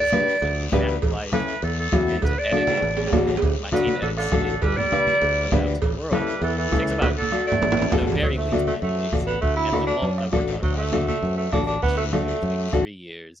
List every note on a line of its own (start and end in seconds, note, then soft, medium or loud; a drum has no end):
0.00 0.83 D5 loud
0.12 0.33 D4 medium
0.12 0.34 G4 medium
0.12 0.34 B4 medium
0.12 bombo rim medium
0.12 high conga medium
0.12 short guiro medium
0.27 short guiro medium
0.42 0.66 D2 loud
0.42 cowbell medium
0.42 long guiro medium
0.72 0.97 D2 loud
0.72 0.93 D4 loud
0.72 0.93 G4 medium
0.72 0.94 B4 loud
0.72 bombo low medium
0.72 bombo rim medium
0.72 high conga medium
0.72 low conga medium
0.72 low timbale medium
0.72 short guiro medium
0.87 short guiro medium
1.02 1.15 A1 loud
1.02 bombo low medium
1.02 cowbell loud
1.02 long guiro medium
1.32 1.53 C#4 medium
1.32 1.53 E4 medium
1.32 1.54 A4 medium
1.32 1.60 B4 medium
1.32 bombo rim medium
1.32 high conga medium
1.32 short guiro medium
1.47 short guiro medium
1.62 1.87 E2 loud
1.62 1.77 A4 medium
1.62 cowbell medium
1.62 long guiro medium
1.79 2.20 A4 medium
1.92 2.16 E2 loud
1.92 2.13 C#4 medium
1.92 2.13 E4 medium
1.92 2.14 F#4 medium
1.92 bombo low medium
1.92 bombo rim medium
1.92 high conga medium
1.92 low timbale medium
1.92 short guiro medium
2.07 short guiro medium
2.22 2.35 D2 medium
2.22 2.40 B4 medium
2.22 bombo low medium
2.22 cowbell loud
2.22 long guiro medium
2.38 3.28 D5 loud
2.52 2.73 D4 medium
2.52 2.73 F#4 medium
2.52 2.73 A4 medium
2.52 bombo rim medium
2.52 high conga medium
2.52 short guiro medium
2.67 high conga medium
2.67 high timbale medium
2.67 short guiro medium
2.77 high timbale medium
2.82 3.06 A1 medium
2.82 cowbell medium
2.82 long guiro medium
2.97 low timbale medium
3.07 low timbale medium
3.12 3.36 A1 medium
3.12 3.33 D4 medium
3.12 3.33 F#4 medium
3.12 3.33 A4 medium
3.12 bombo low medium
3.12 bombo rim medium
3.12 high conga medium
3.12 low conga medium
3.12 short guiro medium
3.17 low timbale medium
3.27 low timbale medium
3.27 short guiro medium
3.37 low timbale medium
3.42 3.54 D2 loud
3.42 bombo low medium
3.42 cowbell loud
3.42 long guiro medium
3.72 4.01 F#3 medium
3.72 3.93 D4 medium
3.72 3.93 F#4 medium
3.72 3.93 A4 medium
3.72 4.00 B4 medium
3.72 bombo rim medium
3.72 high conga medium
3.72 short guiro medium
3.87 high conga medium
3.87 short guiro medium
4.02 4.26 A1 medium
4.02 4.09 D3 medium
4.02 4.09 A4 medium
4.02 cowbell medium
4.02 long guiro medium
4.17 4.63 D3 medium
4.17 4.64 A4 medium
4.17 bombo rim medium
4.31 4.56 A1 medium
4.31 4.53 D4 medium
4.31 4.53 F#4 medium
4.31 4.53 A4 medium
4.31 bombo low medium
4.31 bombo rim medium
4.31 high conga medium
4.31 short guiro medium
4.47 short guiro medium
4.62 4.74 G1 loud
4.62 4.76 G3 medium
4.62 4.78 B4 medium
4.62 bombo low medium
4.62 cowbell loud
4.62 long guiro medium
4.76 5.67 G3 medium
4.76 5.67 D5 loud
4.76 low conga medium
4.92 5.13 D4 medium
4.92 5.13 G4 medium
4.92 5.13 B4 medium
4.92 bombo rim medium
4.92 high conga medium
4.92 short guiro medium
5.07 high conga medium
5.07 short guiro medium
5.22 5.46 D2 medium
5.22 cowbell medium
5.22 long guiro medium
5.52 5.76 D2 medium
5.52 5.73 D4 medium
5.52 5.73 G4 medium
5.52 5.73 B4 loud
5.52 bombo low medium
5.52 bombo rim medium
5.52 high conga medium
5.52 low conga medium
5.52 low timbale medium
5.52 short guiro medium
5.67 short guiro medium
5.82 5.94 A1 loud
5.82 bombo low medium
5.82 cowbell loud
5.82 long guiro medium
6.11 6.40 G3 medium
6.11 6.33 C#4 medium
6.11 6.33 E4 medium
6.11 6.33 A4 medium
6.11 6.40 B4 medium
6.11 bombo rim medium
6.11 high conga medium
6.11 short guiro medium
6.27 short guiro medium
6.42 6.66 E2 loud
6.42 6.56 E3 medium
6.42 6.57 A4 medium
6.42 cowbell medium
6.42 long guiro medium
6.57 6.99 E3 medium
6.57 6.99 A4 medium
6.71 6.96 C#2 loud
6.71 6.93 C#4 medium
6.71 6.93 E4 medium
6.71 6.93 A4 medium
6.71 bombo low medium
6.71 bombo rim medium
6.71 high conga medium
6.71 short guiro medium
6.87 short guiro medium
7.02 7.14 D2 loud
7.02 7.09 F#3 medium
7.02 7.09 B4 medium
7.02 bombo low medium
7.02 cowbell loud
7.02 high conga medium
7.02 long guiro medium
7.17 7.45 D3 medium
7.17 7.45 A4 loud
7.22 high conga medium
7.32 7.53 D4 medium
7.32 7.53 F#4 medium
7.32 7.53 A4 medium
7.32 bombo rim medium
7.32 short guiro medium
7.47 8.03 A3 medium
7.47 8.03 D5 loud
7.47 short guiro medium
7.52 low conga medium
7.62 7.86 A1 medium
7.62 cowbell medium
7.62 low conga medium
7.62 long guiro medium
7.72 low conga medium
7.77 high timbale loud
7.82 low conga medium
7.92 8.16 A1 loud
7.92 8.13 D4 loud
7.92 8.13 F#4 medium
7.92 8.13 A4 loud
7.92 bombo low medium
7.92 bombo rim medium
7.92 low conga medium
7.92 low timbale medium
7.92 short guiro medium
8.02 low conga medium
8.07 low timbale medium
8.07 short guiro medium
8.12 low conga medium
8.22 8.70 D2 medium
8.22 8.29 F#3 medium
8.22 bombo low medium
8.22 long guiro medium
8.37 8.65 A3 medium
8.52 8.73 D4 medium
8.52 8.73 F#4 medium
8.52 8.73 A4 medium
8.52 bombo rim medium
8.52 high conga medium
8.52 short guiro medium
8.67 8.74 A3 medium
8.67 high conga medium
8.67 short guiro medium
8.82 9.06 F#2 medium
8.82 9.10 A3 medium
8.82 long guiro medium
9.12 9.36 A1 medium
9.12 9.33 D4 medium
9.12 9.33 F#4 medium
9.12 9.34 A4 medium
9.12 bombo low medium
9.12 bombo rim medium
9.12 high conga medium
9.12 short guiro medium
9.27 9.40 B3 medium
9.27 short guiro medium
9.41 9.91 D2 medium
9.41 9.56 A3 medium
9.41 bombo low medium
9.41 long guiro medium
9.56 9.85 E4 medium
9.72 9.93 D4 medium
9.72 9.94 F#4 medium
9.72 9.94 A4 medium
9.72 bombo rim medium
9.72 high conga medium
9.72 short guiro medium
9.87 10.15 D4 medium
9.87 short guiro medium
10.02 10.26 F#2 medium
10.02 long guiro medium
10.18 bombo rim medium
10.32 10.57 A1 medium
10.32 10.53 D4 medium
10.32 10.53 F#4 medium
10.32 10.54 A4 medium
10.32 bombo low medium
10.32 bombo rim medium
10.32 high conga medium
10.32 short guiro medium
10.48 short guiro medium
10.63 11.11 D2 medium
10.63 10.76 F#3 medium
10.63 bombo low medium
10.63 long guiro medium
10.77 11.05 A3 medium
10.92 11.14 D4 medium
10.92 11.14 F#4 medium
10.92 11.14 A4 medium
10.92 bombo rim medium
10.92 high conga medium
10.92 short guiro medium
11.07 11.36 A3 medium
11.07 high conga medium
11.07 short guiro medium
11.23 11.47 F#2 medium
11.23 long guiro medium
11.37 11.51 A3 medium
11.52 11.77 A1 medium
11.52 11.66 D4 medium
11.52 11.74 D4 medium
11.52 11.74 F#4 medium
11.52 11.74 A4 medium
11.52 bombo low medium
11.52 bombo rim medium
11.52 high conga medium
11.52 short guiro medium
11.67 11.81 D4 medium
11.67 short guiro medium
11.82 12.31 D2 medium
11.82 11.96 B3 medium
11.82 bombo low medium
11.82 long guiro medium
11.97 12.04 A3 medium
12.12 12.84 A3 medium
12.12 12.34 D4 medium
12.12 12.34 F#4 medium
12.12 12.34 A4 medium
12.12 bombo rim medium
12.12 high conga medium
12.12 short guiro medium
12.28 short guiro medium
12.42 12.67 F#2 medium
12.42 long guiro medium
12.72 12.85 A1 medium
12.72 12.85 D4 medium
12.72 12.85 F#4 medium
12.72 12.85 A4 medium
12.72 bombo low medium
12.72 bombo rim medium
12.72 high conga medium
12.72 short guiro medium